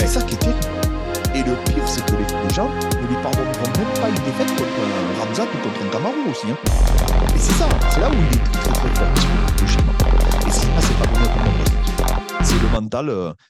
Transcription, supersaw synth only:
0, 0, Header, 1, 2, 480
1, 0, Start_track
1, 0, Time_signature, 4, 2, 24, 8
1, 0, Key_signature, -4, "minor"
1, 0, Tempo, 416667
1, 14709, End_track
2, 0, Start_track
2, 0, Title_t, "Supersaw synth"
2, 0, Program_c, 0, 81
2, 0, Note_on_c, 0, 65, 76
2, 0, Note_on_c, 0, 77, 99
2, 254, Note_off_c, 0, 65, 0
2, 254, Note_off_c, 0, 77, 0
2, 476, Note_on_c, 0, 63, 79
2, 477, Note_on_c, 0, 75, 98
2, 1105, Note_off_c, 0, 63, 0
2, 1105, Note_off_c, 0, 75, 0
2, 1196, Note_on_c, 0, 65, 80
2, 1196, Note_on_c, 0, 77, 98
2, 1825, Note_off_c, 0, 65, 0
2, 1825, Note_off_c, 0, 77, 0
2, 1916, Note_on_c, 0, 80, 105
2, 1917, Note_on_c, 0, 68, 86
2, 3745, Note_off_c, 0, 68, 0
2, 3745, Note_off_c, 0, 80, 0
2, 3837, Note_on_c, 0, 63, 79
2, 3837, Note_on_c, 0, 75, 104
2, 4094, Note_off_c, 0, 63, 0
2, 4094, Note_off_c, 0, 75, 0
2, 4317, Note_on_c, 0, 60, 81
2, 4317, Note_on_c, 0, 72, 98
2, 4945, Note_off_c, 0, 60, 0
2, 4945, Note_off_c, 0, 72, 0
2, 5037, Note_on_c, 0, 60, 82
2, 5037, Note_on_c, 0, 72, 100
2, 5665, Note_off_c, 0, 60, 0
2, 5665, Note_off_c, 0, 72, 0
2, 14709, End_track
0, 0, End_of_file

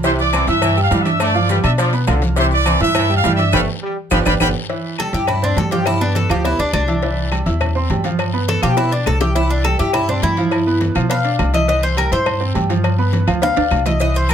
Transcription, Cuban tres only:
0, 0, Header, 1, 2, 480
1, 0, Start_track
1, 0, Key_signature, 0, "major"
1, 0, Tempo, 290839
1, 68, Time_signature, 4, 2, 24, 8
1, 23660, End_track
2, 0, Start_track
2, 0, Title_t, "Cuban tres"
2, 0, Program_c, 0, 25
2, 8248, Note_on_c, 0, 69, 96
2, 8474, Note_off_c, 0, 69, 0
2, 8488, Note_on_c, 0, 67, 80
2, 8714, Note_off_c, 0, 67, 0
2, 8721, Note_on_c, 0, 64, 76
2, 8951, Note_off_c, 0, 64, 0
2, 8973, Note_on_c, 0, 62, 91
2, 9197, Note_off_c, 0, 62, 0
2, 9208, Note_on_c, 0, 69, 91
2, 9434, Note_off_c, 0, 69, 0
2, 9443, Note_on_c, 0, 67, 84
2, 9672, Note_off_c, 0, 67, 0
2, 9684, Note_on_c, 0, 64, 94
2, 9913, Note_off_c, 0, 64, 0
2, 9923, Note_on_c, 0, 62, 86
2, 10152, Note_off_c, 0, 62, 0
2, 10168, Note_on_c, 0, 69, 87
2, 10395, Note_off_c, 0, 69, 0
2, 10413, Note_on_c, 0, 67, 82
2, 10638, Note_off_c, 0, 67, 0
2, 10648, Note_on_c, 0, 64, 92
2, 10875, Note_off_c, 0, 64, 0
2, 10887, Note_on_c, 0, 62, 86
2, 11095, Note_off_c, 0, 62, 0
2, 11115, Note_on_c, 0, 62, 97
2, 12048, Note_off_c, 0, 62, 0
2, 14005, Note_on_c, 0, 69, 119
2, 14235, Note_off_c, 0, 69, 0
2, 14246, Note_on_c, 0, 67, 90
2, 14475, Note_off_c, 0, 67, 0
2, 14482, Note_on_c, 0, 64, 90
2, 14713, Note_off_c, 0, 64, 0
2, 14726, Note_on_c, 0, 62, 79
2, 14955, Note_off_c, 0, 62, 0
2, 14969, Note_on_c, 0, 69, 97
2, 15187, Note_off_c, 0, 69, 0
2, 15194, Note_on_c, 0, 67, 88
2, 15429, Note_off_c, 0, 67, 0
2, 15442, Note_on_c, 0, 64, 88
2, 15673, Note_off_c, 0, 64, 0
2, 15685, Note_on_c, 0, 62, 82
2, 15915, Note_off_c, 0, 62, 0
2, 15919, Note_on_c, 0, 69, 99
2, 16151, Note_off_c, 0, 69, 0
2, 16163, Note_on_c, 0, 67, 89
2, 16394, Note_off_c, 0, 67, 0
2, 16401, Note_on_c, 0, 64, 93
2, 16633, Note_off_c, 0, 64, 0
2, 16649, Note_on_c, 0, 62, 79
2, 16876, Note_off_c, 0, 62, 0
2, 16889, Note_on_c, 0, 64, 101
2, 17815, Note_off_c, 0, 64, 0
2, 18332, Note_on_c, 0, 77, 107
2, 19023, Note_off_c, 0, 77, 0
2, 19051, Note_on_c, 0, 75, 84
2, 19272, Note_off_c, 0, 75, 0
2, 19292, Note_on_c, 0, 75, 92
2, 19517, Note_off_c, 0, 75, 0
2, 19528, Note_on_c, 0, 72, 94
2, 19755, Note_off_c, 0, 72, 0
2, 19774, Note_on_c, 0, 70, 96
2, 19998, Note_off_c, 0, 70, 0
2, 20012, Note_on_c, 0, 72, 93
2, 20469, Note_off_c, 0, 72, 0
2, 22165, Note_on_c, 0, 77, 115
2, 22856, Note_off_c, 0, 77, 0
2, 22879, Note_on_c, 0, 75, 86
2, 23107, Note_off_c, 0, 75, 0
2, 23124, Note_on_c, 0, 75, 89
2, 23350, Note_off_c, 0, 75, 0
2, 23373, Note_on_c, 0, 72, 90
2, 23594, Note_off_c, 0, 72, 0
2, 23610, Note_on_c, 0, 70, 86
2, 23660, Note_off_c, 0, 70, 0
2, 23660, End_track
0, 0, End_of_file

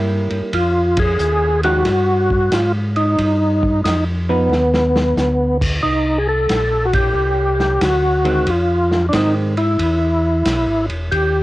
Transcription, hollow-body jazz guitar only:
0, 0, Header, 1, 2, 480
1, 0, Start_track
1, 0, Tempo, 661521
1, 393, Time_signature, 4, 2, 24, 8
1, 8292, End_track
2, 0, Start_track
2, 0, Title_t, "Hollow-body jazz guitar"
2, 0, Program_c, 0, 26
2, 0, Note_on_c, 0, 55, 59
2, 0, Note_on_c, 0, 58, 58
2, 0, Note_on_c, 0, 64, 60
2, 391, Note_off_c, 0, 55, 0
2, 394, Note_off_c, 0, 58, 0
2, 396, Note_off_c, 0, 64, 0
2, 1194, Note_on_c, 0, 53, 53
2, 1194, Note_on_c, 0, 56, 57
2, 1197, Note_on_c, 0, 63, 60
2, 1199, Note_on_c, 0, 67, 61
2, 1338, Note_off_c, 0, 53, 0
2, 1338, Note_off_c, 0, 56, 0
2, 1339, Note_off_c, 0, 63, 0
2, 1341, Note_off_c, 0, 67, 0
2, 3115, Note_on_c, 0, 53, 51
2, 3119, Note_on_c, 0, 59, 56
2, 3123, Note_on_c, 0, 63, 58
2, 3259, Note_off_c, 0, 53, 0
2, 3261, Note_off_c, 0, 59, 0
2, 3263, Note_off_c, 0, 63, 0
2, 5985, Note_on_c, 0, 51, 70
2, 5990, Note_on_c, 0, 56, 66
2, 5993, Note_on_c, 0, 60, 69
2, 6132, Note_off_c, 0, 51, 0
2, 6135, Note_off_c, 0, 56, 0
2, 6137, Note_off_c, 0, 60, 0
2, 6626, Note_on_c, 0, 51, 67
2, 6630, Note_on_c, 0, 56, 58
2, 6634, Note_on_c, 0, 60, 63
2, 6916, Note_off_c, 0, 51, 0
2, 6918, Note_off_c, 0, 56, 0
2, 6920, Note_off_c, 0, 60, 0
2, 8292, End_track
0, 0, End_of_file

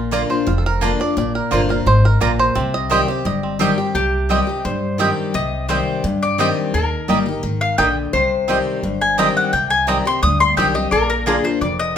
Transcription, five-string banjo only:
0, 0, Header, 1, 2, 480
1, 0, Start_track
1, 0, Key_signature, -3, "minor"
1, 0, Tempo, 348230
1, 1613, Time_signature, 4, 2, 24, 8
1, 16512, End_track
2, 0, Start_track
2, 0, Title_t, "Five-string banjo"
2, 0, Program_c, 0, 105
2, 0, Note_on_c, 0, 65, 58
2, 0, Note_on_c, 0, 70, 82
2, 144, Note_off_c, 0, 70, 0
2, 175, Note_on_c, 0, 70, 62
2, 415, Note_on_c, 0, 72, 65
2, 648, Note_off_c, 0, 65, 0
2, 653, Note_on_c, 0, 65, 67
2, 795, Note_off_c, 0, 70, 0
2, 801, Note_on_c, 0, 69, 60
2, 899, Note_off_c, 0, 69, 0
2, 913, Note_on_c, 0, 70, 106
2, 1084, Note_off_c, 0, 72, 0
2, 1129, Note_on_c, 0, 62, 77
2, 1329, Note_off_c, 0, 65, 0
2, 1383, Note_off_c, 0, 70, 0
2, 1389, Note_on_c, 0, 74, 98
2, 1611, Note_off_c, 0, 74, 0
2, 1627, Note_on_c, 0, 74, 90
2, 1806, Note_off_c, 0, 62, 0
2, 1848, Note_off_c, 0, 74, 0
2, 1863, Note_on_c, 0, 70, 83
2, 2090, Note_on_c, 0, 72, 64
2, 2306, Note_off_c, 0, 70, 0
2, 2347, Note_on_c, 0, 70, 85
2, 2561, Note_off_c, 0, 72, 0
2, 2577, Note_on_c, 0, 72, 104
2, 2583, Note_off_c, 0, 70, 0
2, 2826, Note_off_c, 0, 72, 0
2, 2828, Note_on_c, 0, 70, 103
2, 3034, Note_off_c, 0, 70, 0
2, 3050, Note_on_c, 0, 70, 59
2, 3300, Note_on_c, 0, 72, 111
2, 3521, Note_on_c, 0, 60, 80
2, 3530, Note_off_c, 0, 70, 0
2, 3779, Note_on_c, 0, 75, 112
2, 3791, Note_off_c, 0, 72, 0
2, 4011, Note_on_c, 0, 72, 66
2, 4201, Note_off_c, 0, 60, 0
2, 4244, Note_off_c, 0, 75, 0
2, 4249, Note_on_c, 0, 67, 67
2, 4498, Note_on_c, 0, 75, 96
2, 4686, Note_off_c, 0, 72, 0
2, 4731, Note_on_c, 0, 60, 49
2, 4919, Note_off_c, 0, 67, 0
2, 4940, Note_off_c, 0, 75, 0
2, 4967, Note_on_c, 0, 67, 53
2, 5193, Note_off_c, 0, 67, 0
2, 5210, Note_on_c, 0, 67, 65
2, 5400, Note_off_c, 0, 60, 0
2, 5446, Note_off_c, 0, 67, 0
2, 5933, Note_on_c, 0, 60, 62
2, 5938, Note_on_c, 0, 67, 65
2, 5966, Note_off_c, 0, 67, 0
2, 6038, Note_off_c, 0, 60, 0
2, 6897, Note_on_c, 0, 60, 63
2, 6903, Note_on_c, 0, 67, 57
2, 6931, Note_off_c, 0, 67, 0
2, 7001, Note_off_c, 0, 60, 0
2, 7860, Note_on_c, 0, 60, 69
2, 7866, Note_on_c, 0, 67, 71
2, 7894, Note_off_c, 0, 67, 0
2, 7963, Note_off_c, 0, 60, 0
2, 8820, Note_on_c, 0, 60, 62
2, 8826, Note_on_c, 0, 67, 60
2, 8853, Note_off_c, 0, 67, 0
2, 8924, Note_off_c, 0, 60, 0
2, 9780, Note_on_c, 0, 63, 67
2, 9788, Note_on_c, 0, 67, 69
2, 9816, Note_off_c, 0, 67, 0
2, 9884, Note_off_c, 0, 63, 0
2, 10741, Note_on_c, 0, 63, 60
2, 10749, Note_on_c, 0, 67, 69
2, 10777, Note_off_c, 0, 67, 0
2, 10846, Note_off_c, 0, 63, 0
2, 11702, Note_on_c, 0, 60, 64
2, 11713, Note_on_c, 0, 67, 67
2, 11741, Note_off_c, 0, 67, 0
2, 11807, Note_off_c, 0, 60, 0
2, 12669, Note_on_c, 0, 60, 65
2, 12678, Note_on_c, 0, 67, 61
2, 12706, Note_off_c, 0, 67, 0
2, 12770, Note_off_c, 0, 60, 0
2, 13620, Note_on_c, 0, 60, 63
2, 13631, Note_on_c, 0, 67, 64
2, 13658, Note_off_c, 0, 67, 0
2, 13726, Note_off_c, 0, 60, 0
2, 14582, Note_on_c, 0, 60, 60
2, 14590, Note_on_c, 0, 67, 59
2, 14617, Note_off_c, 0, 67, 0
2, 14686, Note_off_c, 0, 60, 0
2, 15541, Note_on_c, 0, 62, 66
2, 15548, Note_on_c, 0, 65, 72
2, 15551, Note_on_c, 0, 70, 61
2, 15646, Note_off_c, 0, 62, 0
2, 15648, Note_off_c, 0, 65, 0
2, 15650, Note_off_c, 0, 70, 0
2, 16512, End_track
0, 0, End_of_file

